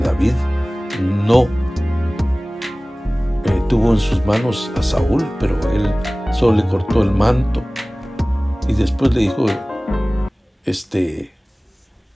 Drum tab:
HH |x---x-x-x-x-x---|x---x-x-x-x-x---|x---x-x-x-x-x---|
CP |----x-------x---|----x-------x---|----x-------x---|
SD |----------------|---r-------r----|----------------|
BD |o-----o---o-----|o--o--oo--------|o-----o---o-----|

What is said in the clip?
David no eh, tuvo en sus manos a Saúl, pero él solo le cortó el manto y después le dijo este